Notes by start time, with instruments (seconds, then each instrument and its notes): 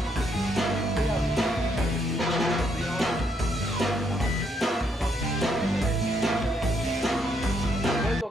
0.05 lead electric guitar B4
0.16 fingered electric bass E1, distorted electric guitar E2, lead electric guitar F#4, kick, open hi-hat
0.32 distorted electric guitar G2, lead electric guitar G#4
0.37 fingered electric bass G1
0.45 lead electric guitar F#4
0.56 lead electric guitar E4, snare, open hi-hat
0.72 lead electric guitar E4
0.96 fingered electric bass D2, distorted electric guitar D3, kick, open hi-hat
1.17 kick
1.36 fingered electric bass A1, distorted electric guitar A2, snare, open hi-hat
1.57 fingered electric bass B1, distorted electric guitar B2, kick
1.77 fingered electric bass E2, distorted electric guitar E3, kick, open hi-hat
2.18 fingered electric bass E1, distorted electric guitar E2, lead electric guitar B4, snare
2.28 snare
2.39 snare
2.48 snare
2.58 fingered electric bass E1, distorted electric guitar E2, lead electric guitar C#5, kick, open hi-hat
2.79 fingered electric bass E1, distorted electric guitar E2, lead electric guitar F#5
2.99 lead electric guitar E5, snare, open hi-hat
3.19 muted fingered electric bass stroke, muted distorted electric guitar stroke, kick
3.39 fingered electric bass E1, distorted electric guitar E2, kick, open hi-hat
3.60 fingered electric bass G1, distorted electric guitar G2
3.79 snare, open hi-hat
4.20 fingered electric bass E1, distorted electric guitar E2, lead electric guitar B5, kick, open hi-hat
4.42 lead electric guitar G5
4.60 lead electric guitar E5, snare, open hi-hat
4.81 lead electric guitar D5, kick
5.01 lead electric guitar B4, kick, open hi-hat
5.21 fingered electric bass D2, distorted electric guitar D3, lead electric guitar G4
5.41 fingered electric bass E1, distorted electric guitar E2, lead electric guitar E4, snare, open hi-hat
5.62 fingered electric bass G1, distorted electric guitar G2, lead electric guitar D4
5.81 fingered electric bass A1, distorted electric guitar A2, lead electric guitar E4, kick, open hi-hat
6.02 fingered electric bass A1, distorted electric guitar A2
6.22 snare, open hi-hat
6.42 muted distorted electric guitar stroke, muted fingered electric bass stroke, kick
6.62 fingered electric bass A1, distorted electric guitar A2, kick, open hi-hat
6.83 fingered electric bass C2, distorted electric guitar C3
7.02 snare, open hi-hat
7.24 lead electric guitar B4
7.42 fingered electric bass G1, distorted electric guitar G2, kick, open hi-hat
7.63 lead electric guitar E5, kick
7.83 fingered electric bass D2, distorted electric guitar D3, lead electric guitar G5, snare, open hi-hat
8.04 fingered electric bass E2, distorted electric guitar E3, lead electric guitar A5, kick